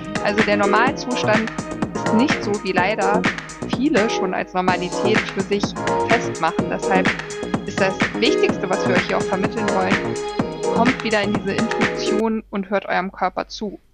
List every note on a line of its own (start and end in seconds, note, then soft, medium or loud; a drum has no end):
0.00 4.20 D#4 medium
0.00 4.20 D#5 medium
0.04 0.13 G#2 loud
0.04 closed hi-hat soft
0.15 0.30 G#1 loud
0.15 0.28 F#3 medium
0.15 0.28 B3 medium
0.15 0.28 D#4 medium
0.15 0.28 G#4 loud
0.15 finger snap medium
0.15 kick medium
0.15 open hi-hat loud
0.15 shaker medium
0.28 0.37 F#2 medium
0.28 closed hi-hat medium
0.28 shaker soft
0.39 0.49 G#1 medium
0.39 kick loud
0.39 clap loud
0.39 closed hi-hat medium
0.39 shaker soft
0.52 0.61 G#2 medium
0.52 closed hi-hat soft
0.52 shaker soft
0.63 0.82 F#3 medium
0.63 0.82 B3 medium
0.63 0.82 D#4 medium
0.63 0.82 G#4 medium
0.63 open hi-hat loud
0.63 shaker medium
0.76 closed hi-hat soft
0.76 shaker soft
0.87 0.97 C#2 loud
0.87 0.99 F3 medium
0.87 0.99 C#4 medium
0.87 0.99 D#4 medium
0.87 1.00 B4 loud
0.87 kick loud
0.87 closed hi-hat medium
0.87 shaker soft
1.11 1.23 F3 medium
1.11 1.23 C#4 medium
1.11 1.23 D#4 medium
1.11 1.23 B4 medium
1.11 open hi-hat loud
1.11 shaker medium
1.24 1.32 B2 medium
1.24 closed hi-hat medium
1.24 shaker soft
1.35 kick loud
1.35 clap loud
1.35 closed hi-hat medium
1.35 shaker soft
1.47 finger snap medium
1.47 closed hi-hat soft
1.58 1.69 A#1 soft
1.58 kick medium
1.58 open hi-hat loud
1.58 shaker medium
1.71 1.96 A#1 loud
1.71 closed hi-hat medium
1.71 shaker soft
1.82 kick loud
1.82 closed hi-hat medium
1.82 shaker soft
1.95 2.04 A#2 loud
1.95 2.03 G#3 medium
1.95 2.03 C#4 medium
1.95 2.04 F4 medium
1.95 2.04 A#4 loud
1.95 open hi-hat medium
2.06 2.20 A#1 medium
2.06 2.18 G#3 loud
2.06 2.18 C#4 medium
2.06 2.19 F4 medium
2.06 2.19 A#4 loud
2.06 finger snap medium
2.06 open hi-hat loud
2.06 shaker medium
2.19 2.27 G#2 medium
2.19 closed hi-hat medium
2.19 shaker soft
2.30 2.40 A#1 medium
2.30 2.42 G#3 medium
2.30 2.42 C#4 medium
2.30 2.42 F4 medium
2.30 2.42 A#4 loud
2.30 kick loud
2.30 clap loud
2.30 closed hi-hat medium
2.30 shaker soft
2.43 2.51 A#2 medium
2.43 closed hi-hat soft
2.43 shaker soft
2.54 open hi-hat loud
2.54 shaker medium
2.67 closed hi-hat soft
2.67 shaker soft
2.77 2.87 B1 loud
2.77 2.90 F#3 medium
2.77 2.90 B3 medium
2.77 2.90 D#4 medium
2.77 2.90 A#4 loud
2.77 kick loud
2.77 closed hi-hat medium
2.77 shaker soft
2.90 closed hi-hat soft
3.01 3.13 F#3 medium
3.01 3.14 B3 medium
3.01 3.14 D#4 medium
3.01 3.14 A#4 loud
3.01 open hi-hat loud
3.01 shaker medium
3.14 3.23 F#2 medium
3.14 closed hi-hat medium
3.14 shaker soft
3.25 kick loud
3.25 clap loud
3.25 closed hi-hat medium
3.25 shaker soft
3.38 finger snap medium
3.38 closed hi-hat soft
3.49 3.59 B1 soft
3.49 open hi-hat loud
3.49 shaker medium
3.62 3.70 B1 medium
3.62 closed hi-hat medium
3.62 shaker soft
3.73 kick loud
3.73 closed hi-hat medium
3.73 shaker soft
3.86 closed hi-hat soft
3.86 shaker soft
3.96 4.18 F#3 loud
3.96 4.18 B3 medium
3.96 4.18 D#4 medium
3.96 4.18 G#4 loud
3.96 finger snap medium
3.96 kick medium
3.96 clap medium
3.96 open hi-hat loud
3.96 shaker medium
4.10 closed hi-hat medium
4.10 shaker soft
4.68 4.78 C#2 medium
4.68 4.80 F3 medium
4.68 4.80 C#4 medium
4.68 4.80 D#4 medium
4.68 12.20 G#4 medium
4.68 4.81 B4 medium
4.68 12.20 G#5 medium
4.68 kick loud
4.68 closed hi-hat medium
4.68 crash loud
4.68 shaker soft
4.92 5.04 F3 medium
4.92 5.04 C#4 medium
4.92 5.04 D#4 medium
4.92 5.04 B4 medium
4.92 open hi-hat loud
4.92 shaker medium
5.05 5.13 B2 medium
5.05 closed hi-hat medium
5.05 shaker soft
5.16 kick loud
5.16 clap loud
5.16 closed hi-hat medium
5.16 shaker soft
5.29 finger snap medium
5.29 closed hi-hat soft
5.40 5.50 A#1 soft
5.40 kick medium
5.40 open hi-hat loud
5.40 shaker medium
5.52 5.78 A#1 medium
5.52 closed hi-hat medium
5.52 shaker soft
5.63 kick loud
5.63 closed hi-hat medium
5.63 shaker soft
5.76 5.85 A#2 loud
5.76 5.84 G#3 loud
5.76 5.84 C#4 medium
5.76 5.84 F4 medium
5.76 5.85 A#4 loud
5.76 open hi-hat medium
5.76 shaker soft
5.87 6.01 A#1 medium
5.87 5.99 G#3 loud
5.87 5.99 C#4 medium
5.87 5.99 F4 medium
5.87 6.00 A#4 loud
5.87 finger snap medium
5.87 open hi-hat loud
5.87 shaker medium
6.00 6.08 G#2 medium
6.00 closed hi-hat medium
6.00 shaker soft
6.11 6.21 A#1 medium
6.11 6.23 G#3 medium
6.11 6.23 C#4 medium
6.11 6.23 F4 medium
6.11 6.23 A#4 loud
6.11 kick loud
6.11 clap loud
6.11 closed hi-hat medium
6.11 shaker soft
6.24 6.32 A#2 medium
6.24 closed hi-hat soft
6.24 shaker soft
6.35 open hi-hat loud
6.35 shaker medium
6.48 closed hi-hat medium
6.48 shaker soft
6.58 6.68 B1 loud
6.58 6.71 F#3 loud
6.58 6.71 B3 medium
6.58 6.71 D#4 medium
6.58 6.71 A#4 loud
6.58 kick loud
6.58 closed hi-hat medium
6.58 shaker soft
6.82 6.94 F#3 medium
6.82 6.95 B3 medium
6.82 6.95 D#4 medium
6.82 6.95 A#4 loud
6.82 open hi-hat loud
6.82 shaker medium
6.95 7.04 F#2 medium
6.95 closed hi-hat medium
6.95 shaker soft
7.06 kick loud
7.06 clap loud
7.06 closed hi-hat medium
7.06 shaker soft
7.19 finger snap medium
7.19 closed hi-hat soft
7.30 7.40 B1 soft
7.30 open hi-hat loud
7.30 shaker medium
7.43 7.68 B1 medium
7.43 closed hi-hat medium
7.43 shaker soft
7.54 kick loud
7.54 closed hi-hat medium
7.54 shaker soft
7.67 7.75 G#2 loud
7.67 closed hi-hat soft
7.67 shaker soft
7.77 7.92 G#1 loud
7.77 7.90 F#3 medium
7.77 7.90 B3 medium
7.77 7.90 D#4 medium
7.77 7.90 G#4 loud
7.77 finger snap medium
7.77 kick medium
7.77 open hi-hat loud
7.77 shaker medium
7.90 7.99 F#2 medium
7.90 closed hi-hat medium
7.90 shaker soft
8.01 8.11 G#1 medium
8.01 kick loud
8.01 clap loud
8.01 closed hi-hat medium
8.01 shaker soft
8.14 8.23 G#2 medium
8.14 closed hi-hat soft
8.14 shaker soft
8.25 8.44 F#3 medium
8.25 8.44 B3 medium
8.25 8.44 D#4 medium
8.25 8.44 G#4 loud
8.25 open hi-hat loud
8.25 shaker medium
8.38 closed hi-hat medium
8.38 shaker soft
8.49 8.59 C#2 loud
8.49 8.61 F3 medium
8.49 8.61 C#4 medium
8.49 8.61 D#4 medium
8.49 8.62 B4 medium
8.49 kick loud
8.49 closed hi-hat medium
8.49 shaker soft
8.72 8.85 F3 medium
8.72 8.85 C#4 medium
8.72 8.85 D#4 medium
8.72 8.85 B4 medium
8.72 open hi-hat loud
8.72 shaker medium
8.86 8.94 B2 medium
8.86 closed hi-hat soft
8.86 shaker soft
8.97 kick loud
8.97 clap loud
8.97 closed hi-hat medium
8.97 shaker soft
9.09 finger snap medium
9.09 closed hi-hat soft
9.20 9.31 A#1 soft
9.20 kick medium
9.20 open hi-hat loud
9.20 shaker medium
9.33 9.58 A#1 medium
9.33 closed hi-hat medium
9.33 shaker soft
9.44 kick loud
9.44 closed hi-hat medium
9.44 shaker soft
9.57 9.65 A#2 loud
9.57 9.65 G#3 loud
9.57 9.65 C#4 medium
9.57 9.66 F4 medium
9.57 9.66 A#4 loud
9.57 open hi-hat medium
9.57 shaker soft
9.68 9.82 A#1 loud
9.68 9.80 G#3 loud
9.68 9.80 C#4 medium
9.68 9.80 F4 medium
9.68 9.81 A#4 loud
9.68 finger snap medium
9.68 open hi-hat loud
9.68 shaker medium
9.80 9.89 G#2 medium
9.80 closed hi-hat medium
9.80 shaker soft
9.92 10.02 A#1 medium
9.92 10.04 G#3 medium
9.92 10.04 C#4 medium
9.92 10.04 F4 medium
9.92 10.04 A#4 loud
9.92 kick loud
9.92 clap loud
9.92 closed hi-hat medium
9.92 shaker soft
10.04 10.13 A#2 loud
10.04 closed hi-hat soft
10.04 shaker soft
10.16 open hi-hat loud
10.16 shaker medium
10.28 closed hi-hat soft
10.28 shaker soft
10.39 10.49 B1 loud
10.39 10.52 F#3 loud
10.39 10.52 B3 medium
10.39 10.52 D#4 medium
10.39 10.52 A#4 loud
10.39 kick loud
10.39 closed hi-hat medium
10.39 shaker soft
10.52 closed hi-hat soft
10.63 10.75 F#3 medium
10.63 10.76 B3 medium
10.63 10.76 D#4 medium
10.63 10.76 A#4 loud
10.63 open hi-hat loud
10.63 shaker medium
10.76 10.85 F#2 medium
10.76 closed hi-hat medium
10.76 shaker soft
10.87 kick loud
10.87 clap loud
10.87 closed hi-hat medium
10.87 shaker soft
11.00 finger snap medium
11.00 closed hi-hat soft
11.11 11.21 B1 soft
11.11 open hi-hat loud
11.11 shaker medium
11.23 11.49 B1 medium
11.23 closed hi-hat medium
11.23 shaker soft
11.35 kick loud
11.35 closed hi-hat medium
11.35 shaker soft
11.47 11.60 G#2 loud
11.47 closed hi-hat soft
11.47 shaker soft
11.58 11.68 G#1 loud
11.58 11.79 F#3 loud
11.58 11.80 B3 medium
11.58 11.80 D#4 medium
11.58 11.80 G#4 loud
11.58 finger snap medium
11.58 kick medium
11.58 open hi-hat loud
11.58 shaker medium
11.71 finger snap medium
11.71 closed hi-hat medium
11.71 shaker soft
11.82 11.93 F#3 medium
11.82 11.93 B3 medium
11.82 11.93 D#4 medium
11.82 kick loud
11.82 clap loud
11.82 closed hi-hat medium
11.82 shaker soft
11.95 12.03 F#3 medium
11.95 12.03 B3 medium
11.95 12.04 D#4 medium
11.95 12.04 G#4 medium
11.95 closed hi-hat soft
11.95 shaker soft
12.06 12.20 F#3 medium
12.06 12.20 B3 medium
12.06 12.20 D#4 medium
12.06 12.20 G#4 medium
12.06 open hi-hat loud
12.06 shaker medium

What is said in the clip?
Also der Normalzustand ist nicht so, wie leider viele schon als Normalität für sich festmachen. Deshalb ist das Wichtigste, was wir euch hier auch vermitteln wollen, kommt wieder in diese Intuition und hört eurem Körper zu.